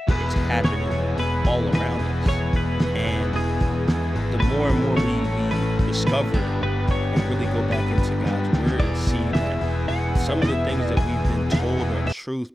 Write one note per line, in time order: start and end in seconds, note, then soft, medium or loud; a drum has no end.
0.07 0.31 E1 medium
0.07 0.62 E2 medium
0.07 0.62 B2 loud
0.07 0.63 E3 medium
0.07 0.64 G#3 loud
0.07 0.65 B3 loud
0.07 0.63 E4 loud
0.07 0.64 G#4 loud
0.07 4.40 B4 medium
0.07 4.40 G#5 medium
0.07 6.30 E6 medium
0.07 kick loud
0.07 crash loud
0.11 0.66 B4 loud
0.36 0.59 E1 medium
0.36 kick medium
0.36 open hi-hat medium
0.63 0.85 E1 medium
0.63 0.90 E2 medium
0.63 0.90 B2 medium
0.63 0.91 E3 medium
0.63 0.92 G#3 medium
0.63 0.92 B3 medium
0.63 0.90 E4 medium
0.63 0.93 G#4 medium
0.63 1.19 C#5 loud
0.63 snare loud
0.63 open hi-hat medium
0.90 1.13 E1 medium
0.90 1.16 E2 medium
0.90 1.17 B2 medium
0.90 1.19 E3 medium
0.90 1.18 G#3 medium
0.90 1.19 B3 medium
0.90 1.16 E4 medium
0.90 1.19 G#4 medium
0.90 open hi-hat medium
1.16 1.40 E1 medium
1.16 1.70 E2 loud
1.16 1.70 B2 loud
1.16 1.72 E3 medium
1.16 1.72 G#3 loud
1.16 1.70 B3 medium
1.16 1.71 E4 medium
1.16 1.74 B4 medium
1.16 open hi-hat medium
1.20 1.73 B3 loud
1.20 1.73 G#4 loud
1.45 1.68 E1 medium
1.45 kick medium
1.45 open hi-hat medium
1.71 1.95 E1 medium
1.71 1.97 E2 medium
1.71 1.98 B2 medium
1.71 1.99 E3 medium
1.71 1.99 G#3 medium
1.71 1.99 B3 medium
1.71 1.97 E4 medium
1.71 2.00 G#4 loud
1.71 2.28 B4 medium
1.71 snare loud
1.71 open hi-hat medium
1.98 2.22 E1 medium
1.98 2.25 E2 medium
1.98 2.26 B2 medium
1.98 2.27 E3 medium
1.98 2.27 G#3 medium
1.98 2.27 B3 medium
1.98 2.25 E4 medium
1.98 2.28 G#4 medium
1.98 open hi-hat medium
2.26 2.49 E1 medium
2.26 2.78 E2 medium
2.26 2.79 B2 medium
2.26 2.80 E3 medium
2.26 2.80 G#3 loud
2.26 2.81 B3 loud
2.26 2.80 E4 loud
2.26 2.81 G#4 loud
2.26 2.55 C#5 loud
2.26 kick loud
2.26 open hi-hat medium
2.53 2.76 E1 medium
2.53 3.39 B4 medium
2.53 kick medium
2.53 open hi-hat medium
2.79 3.03 E1 medium
2.79 3.05 E2 medium
2.79 3.05 B2 medium
2.79 3.06 E3 medium
2.79 3.06 G#3 medium
2.79 3.07 B3 medium
2.79 3.06 E4 medium
2.79 3.07 G#4 medium
2.79 snare loud
2.79 open hi-hat medium
3.06 3.30 E1 medium
3.06 3.33 E2 medium
3.06 3.33 B2 medium
3.06 3.34 E3 medium
3.06 3.35 G#3 medium
3.06 3.34 B3 medium
3.06 3.32 E4 medium
3.06 3.35 G#4 medium
3.06 open hi-hat medium
3.21 snare soft
3.33 3.57 E1 loud
3.33 3.86 E2 medium
3.33 3.87 B2 loud
3.33 3.87 E3 loud
3.33 3.88 G#3 loud
3.33 3.89 B3 loud
3.33 3.87 E4 loud
3.33 4.13 G#4 medium
3.33 3.89 G#4 loud
3.33 open hi-hat medium
3.60 3.85 E1 medium
3.60 kick medium
3.60 open hi-hat medium
3.87 4.13 E2 medium
3.87 4.11 E2 medium
3.87 4.13 B2 medium
3.87 4.14 E3 medium
3.87 4.15 G#3 loud
3.87 4.16 B3 loud
3.87 4.14 E4 medium
3.87 4.16 G#4 medium
3.87 snare loud
3.87 open hi-hat medium
4.14 4.39 G#1 medium
4.14 4.41 E2 medium
4.14 4.41 B2 medium
4.14 4.42 E3 medium
4.14 4.42 G#3 loud
4.14 4.42 B3 medium
4.14 4.42 E4 medium
4.14 4.42 G#4 loud
4.14 open hi-hat medium
4.40 4.66 A1 medium
4.40 4.95 A2 medium
4.40 4.96 E3 loud
4.40 4.96 A3 loud
4.40 4.97 C#4 loud
4.40 4.96 B4 loud
4.40 6.32 C#5 medium
4.40 6.32 A5 medium
4.40 kick loud
4.40 open hi-hat medium
4.44 4.97 A4 loud
4.69 4.93 A1 medium
4.69 kick medium
4.69 open hi-hat medium
4.97 5.20 A1 medium
4.97 5.23 A2 medium
4.97 5.23 E3 medium
4.97 5.25 A3 medium
4.97 5.25 C#4 medium
4.97 5.26 A4 medium
4.97 5.51 C#5 loud
4.97 snare loud
4.97 open hi-hat medium
5.24 5.48 A1 medium
5.24 5.50 A2 medium
5.24 5.51 E3 medium
5.24 5.51 A3 medium
5.24 5.52 C#4 medium
5.24 5.52 A4 medium
5.24 open hi-hat medium
5.51 5.75 A1 medium
5.51 6.05 A2 medium
5.51 6.06 E3 medium
5.51 6.07 A3 loud
5.51 6.07 C#4 loud
5.51 6.08 A4 loud
5.51 6.06 B4 loud
5.51 open hi-hat medium
5.79 6.03 A1 medium
5.79 kick medium
5.79 open hi-hat medium
6.06 6.29 A1 medium
6.06 6.32 A2 medium
6.06 6.33 E3 medium
6.06 6.33 A3 medium
6.06 6.33 C#4 medium
6.06 6.34 A4 medium
6.06 6.62 B4 medium
6.06 snare loud
6.06 open hi-hat medium
6.33 6.57 G1 medium
6.33 6.59 G2 medium
6.33 6.60 D3 medium
6.33 6.61 G3 loud
6.33 6.62 B3 loud
6.33 6.62 D4 loud
6.33 6.62 G4 loud
6.33 8.77 B4 medium
6.33 8.77 G5 medium
6.33 kick loud
6.33 crash medium
6.60 6.85 G1 loud
6.60 7.15 G2 medium
6.60 7.15 D3 medium
6.60 7.16 G3 loud
6.60 7.17 B3 medium
6.60 7.17 D4 loud
6.60 7.18 G4 loud
6.60 6.90 B4 loud
6.88 7.12 G1 medium
6.88 7.72 C#5 loud
6.88 kick medium
6.88 open hi-hat medium
7.16 7.39 G1 medium
7.16 7.42 G2 medium
7.16 7.42 D3 medium
7.16 7.43 G3 medium
7.16 7.44 B3 medium
7.16 7.44 D4 medium
7.16 7.44 G4 medium
7.16 snare loud
7.16 open hi-hat medium
7.43 7.67 G1 medium
7.43 7.68 G2 medium
7.43 7.70 D3 medium
7.43 7.70 G3 medium
7.43 7.71 B3 medium
7.43 7.71 D4 medium
7.43 7.71 G4 medium
7.43 open hi-hat medium
7.70 7.93 G1 medium
7.70 8.22 G2 medium
7.70 8.23 D3 loud
7.70 8.24 G3 medium
7.70 8.25 B3 loud
7.70 8.25 D4 loud
7.70 8.25 G4 loud
7.70 8.49 B4 medium
7.70 open hi-hat medium
7.98 8.21 G1 medium
7.98 kick medium
7.98 open hi-hat medium
8.24 8.51 G2 medium
8.24 8.48 G2 medium
8.24 8.51 D3 medium
8.24 8.52 G3 medium
8.24 8.54 B3 medium
8.24 8.53 D4 medium
8.24 8.54 G4 medium
8.24 snare medium
8.52 8.76 D2 medium
8.52 8.78 G2 medium
8.52 8.78 D3 medium
8.52 8.78 G3 medium
8.52 8.81 B3 medium
8.52 8.79 D4 medium
8.52 8.79 G4 medium
8.52 snare medium
8.66 snare medium
8.78 9.02 E1 loud
8.78 9.32 E2 medium
8.78 9.31 B2 loud
8.78 9.33 E3 loud
8.78 9.33 B3 loud
8.78 9.34 E4 loud
8.78 9.35 G#4 loud
8.78 12.12 B4 medium
8.78 9.33 D5 loud
8.78 12.12 G#5 medium
8.78 12.12 E6 medium
8.78 kick loud
8.78 crash loud
9.07 9.30 E1 medium
9.07 kick medium
9.07 open hi-hat medium
9.32 9.56 E1 medium
9.32 9.61 E2 medium
9.32 9.60 B2 medium
9.32 9.61 E3 medium
9.32 9.62 B3 medium
9.32 9.63 E4 medium
9.32 9.63 G#4 medium
9.32 9.88 E5 loud
9.32 snare loud
9.32 open hi-hat medium
9.61 9.84 E1 medium
9.61 9.86 E2 medium
9.61 9.87 B2 medium
9.61 9.88 E3 medium
9.61 9.89 B3 medium
9.61 9.90 E4 medium
9.61 9.89 G#4 medium
9.61 open hi-hat medium
9.87 10.12 E1 loud
9.87 10.41 E2 medium
9.87 10.42 B2 loud
9.87 10.43 E3 loud
9.87 10.43 B3 loud
9.87 10.44 E4 loud
9.87 10.44 G#4 loud
9.87 10.41 F#5 medium
9.87 open hi-hat medium
10.15 10.39 E1 medium
10.15 kick medium
10.15 open hi-hat medium
10.42 10.66 E1 medium
10.42 10.68 E2 medium
10.42 10.69 B2 medium
10.42 10.70 E3 medium
10.42 10.70 B3 medium
10.42 10.71 E4 medium
10.42 10.71 G#4 medium
10.42 10.97 E5 medium
10.42 snare loud
10.42 open hi-hat medium
10.69 10.93 E1 medium
10.69 10.96 E2 medium
10.69 10.96 B2 medium
10.69 10.98 E3 medium
10.69 10.97 B3 medium
10.69 10.99 E4 medium
10.69 10.99 G#4 medium
10.69 open hi-hat medium
10.97 11.20 E1 medium
10.97 11.49 E2 medium
10.97 11.50 B2 medium
10.97 11.52 E3 loud
10.97 11.51 B3 loud
10.97 11.53 E4 loud
10.97 11.52 G#4 loud
10.97 11.48 G#5 loud
10.97 kick loud
10.97 open hi-hat medium
11.25 11.48 E1 medium
11.25 kick medium
11.25 open hi-hat medium
11.51 11.75 E1 medium
11.51 11.76 E2 medium
11.51 11.76 B2 medium
11.51 11.77 E3 medium
11.51 11.77 B3 medium
11.51 11.78 E4 medium
11.51 11.78 G#4 medium
11.51 11.96 F#5 loud
11.51 snare loud
11.51 open hi-hat medium
11.77 12.03 E1 medium
11.77 12.04 E2 medium
11.77 12.04 B2 medium
11.77 12.05 E3 medium
11.77 12.05 B3 medium
11.77 12.06 E4 medium
11.77 12.06 G#4 medium
11.77 open hi-hat medium
11.96 12.07 E5 loud
12.05 12.12 E1 loud
12.05 12.12 E2 loud
12.05 12.12 B2 loud
12.05 12.12 E3 loud
12.05 12.12 B3 loud
12.05 12.12 E4 loud
12.05 12.12 G#4 loud
12.05 12.12 E5 medium
12.05 open hi-hat medium